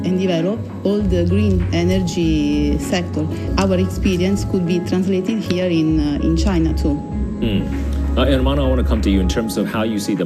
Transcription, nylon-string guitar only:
0.00 0.24 G#3 medium
0.26 0.38 C#4 loud
0.38 0.55 F#4 medium
0.87 0.98 E4 medium
1.00 1.10 C#4 medium
1.18 1.29 B4 medium
1.30 1.47 C#5 loud
1.48 1.60 E4 medium
1.79 2.21 G#4 medium
2.22 2.69 G#3 loud
2.71 2.83 C#4 loud
2.83 3.00 F#4 medium
3.32 3.43 E4 medium
3.44 3.55 C#4 medium
3.62 3.74 B4 medium
3.75 3.92 C#5 medium
3.92 4.05 E4 medium
4.23 4.65 G#4 medium
4.66 4.82 G#3 medium
4.97 5.13 B3 medium
5.15 5.26 F#4 medium
5.28 5.44 E4 medium
5.46 5.58 C#5 medium
5.76 5.88 F#4 loud
5.88 5.99 C#4 loud
6.07 6.18 B4 medium
6.19 6.37 C#5 loud
6.38 6.50 E4 medium
6.68 7.10 G#4 medium
7.12 7.58 G#3 loud
7.60 7.72 C#4 loud
7.72 7.90 F#4 medium
8.22 8.33 E4 medium
8.34 8.44 C#4 loud
8.52 8.64 B4 medium
8.64 8.82 C#5 loud
8.83 8.95 E4 medium
9.13 9.55 G#4 medium
9.56 10.03 G#3 loud
10.05 10.17 C#4 loud
10.18 10.21 F#4 medium

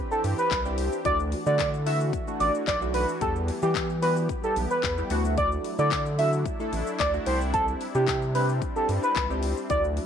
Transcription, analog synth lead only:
0.11 0.22 A4 medium
0.38 0.61 B4 medium
1.05 1.17 D5 loud
1.46 1.69 D5 medium
1.86 1.98 E5 medium
2.40 2.52 D5 medium
2.67 2.79 D5 medium
2.94 3.06 B4 medium
3.21 3.33 A4 loud
3.63 3.85 G4 medium
4.02 4.14 B4 medium
4.44 4.54 A4 medium
4.71 4.93 B4 medium
5.37 5.49 D5 loud
5.79 6.01 D5 medium
6.18 6.30 E5 medium
6.99 7.12 D5 medium
7.27 7.39 C5 medium
7.53 7.66 A4 loud
7.95 8.18 G4 medium
8.35 8.47 B4 medium
8.76 8.87 A4 medium
9.03 9.26 B4 medium
9.70 9.82 D5 loud

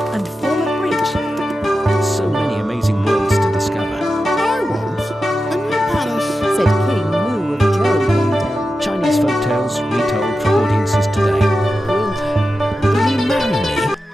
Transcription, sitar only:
0.00 0.15 F#4 medium
0.43 0.91 F#4 medium
0.67 0.89 D5 soft
0.91 1.64 A4 medium
1.15 1.37 D5 soft
1.39 1.61 D5 soft
1.64 1.88 G4 medium
1.88 2.55 F#4 medium
2.35 2.57 D5 soft
3.06 3.30 G4 medium
3.31 4.00 A4 medium
3.79 4.01 D5 soft
4.01 4.25 E4 medium
4.25 4.37 F#4 medium
4.37 5.05 A4 medium
4.98 5.20 D5 soft
5.22 5.71 F#4 medium
5.70 6.43 A4 medium
5.70 5.92 D5 soft
5.94 6.16 D5 soft
6.17 6.39 D5 soft
6.41 6.56 G4 medium
6.41 6.63 D5 soft
6.57 6.65 G4 soft
6.66 7.33 F#4 medium
6.88 7.11 D5 soft
7.12 7.35 D5 soft
7.60 7.84 G4 medium
7.84 7.99 F#4 medium
8.00 8.08 F#4 medium
8.09 9.00 E4 medium
8.33 8.55 D5 soft
8.79 9.02 D5 soft
9.04 9.28 D4 medium
9.28 9.72 F#4 medium
9.75 9.97 D5 soft
9.91 9.98 G4 medium
9.98 10.43 F#4 medium
10.22 10.44 D5 soft
10.45 11.16 A4 medium
10.93 11.16 D5 soft
11.17 11.40 G4 medium
11.41 11.52 G4 medium
11.52 12.08 F#4 medium
11.64 11.87 D5 soft
11.88 12.10 D5 soft
12.12 12.34 D5 soft
12.36 12.58 D5 soft
12.60 12.82 D5 soft
12.82 12.94 G4 medium
12.94 13.06 A4 medium
13.06 13.18 B4 medium
13.18 13.29 A4 medium
13.30 13.39 C5 medium
13.39 13.53 B4 medium
13.53 13.63 A4 medium
13.64 13.77 B4 medium
13.76 13.87 A4 medium
13.88 13.94 G4 medium

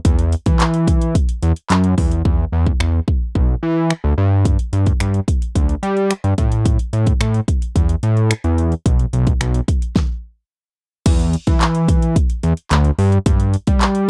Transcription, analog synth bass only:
0.05 0.35 E2 loud
0.46 1.16 E3 medium
1.43 1.53 E2 loud
1.70 1.95 F#2 medium
1.98 2.22 E2 medium
2.25 2.45 E2 loud
2.52 2.72 E2 loud
2.80 3.00 E2 medium
3.35 3.55 B1 loud
3.63 3.93 E3 loud
4.04 4.14 D2 medium
4.18 4.58 G2 loud
4.73 4.93 G2 medium
5.00 5.20 G2 medium
5.55 5.75 D2 loud
5.83 6.13 G3 loud
6.24 6.34 G2 medium
6.38 6.78 A2 loud
6.93 7.13 A2 loud
7.20 7.40 A2 loud
7.76 7.96 E2 loud
8.03 8.33 A2 loud
8.44 8.74 E2 medium
8.86 9.06 B1 medium
9.13 9.33 B1 loud
9.41 9.61 B1 loud
11.06 11.36 E2 loud
11.47 12.17 E3 medium
12.43 12.53 E2 loud
12.71 12.91 D2 loud
12.99 13.19 G2 loud
13.26 13.56 G2 loud
13.67 14.10 G3 medium

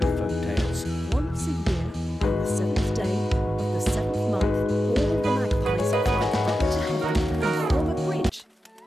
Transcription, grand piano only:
0.00 2.17 E3 medium
0.00 2.17 B3 medium
0.00 2.18 D#4 medium
0.00 2.18 G#4 medium
2.21 4.37 G#3 medium
2.21 4.37 D#4 medium
2.21 4.38 F#4 medium
2.21 4.38 B4 medium
4.40 6.56 G#3 medium
4.40 6.56 D#4 medium
4.40 6.57 F#4 medium
4.40 5.76 B4 medium
5.78 5.92 G#4 medium
5.78 5.92 C#5 medium
5.93 6.05 A#4 medium
5.93 6.05 D#5 medium
6.05 6.20 C#5 medium
6.05 6.19 F#5 medium
6.20 6.33 D#5 medium
6.20 6.32 G#5 medium
6.33 6.47 F#5 medium
6.33 6.47 B5 medium
6.47 6.74 D#5 medium
6.47 6.73 G#5 medium
6.59 8.29 D#3 medium
6.59 8.29 D#4 medium
6.59 8.29 F#4 medium
6.59 8.29 C#5 medium

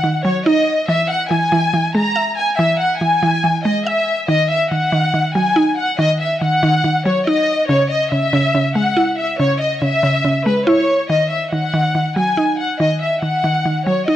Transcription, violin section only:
0.00 0.21 F#5 medium
0.24 0.41 C#5 medium
0.46 0.86 D#5 medium
0.88 1.05 E5 medium
1.10 1.27 F#5 medium
1.31 1.91 G#5 medium
1.95 2.35 A#5 medium
2.37 2.54 G#5 medium
2.59 2.75 E5 medium
2.80 2.97 F#5 medium
3.01 3.61 G#5 medium
3.65 3.82 D#5 medium
3.86 4.26 E5 medium
4.29 4.46 D#5 medium
4.50 4.67 E5 medium
4.71 5.31 F#5 medium
5.35 5.75 G#5 medium
5.78 5.95 F#5 medium
5.99 6.16 D#5 medium
6.20 6.37 E5 medium
6.42 7.02 F#5 medium
7.06 7.22 C#5 medium
7.27 7.67 D#5 medium
7.69 7.86 C#5 medium
7.90 8.07 D#5 medium
8.12 8.72 E5 medium
8.76 9.16 F#5 medium
9.18 9.35 E5 medium
9.39 9.56 C#5 medium
9.61 9.78 D#5 medium
9.82 10.42 E5 medium
10.46 10.63 B4 medium
10.67 11.07 C#5 medium
11.10 11.27 D#5 loud
11.31 11.48 E5 medium
11.52 12.12 F#5 medium
12.16 12.56 G#5 medium
12.59 12.76 F#5 medium
12.80 12.97 D#5 medium
13.01 13.18 E5 medium
13.23 13.82 F#5 medium
13.86 14.03 C#5 medium
14.07 14.15 D#5 medium

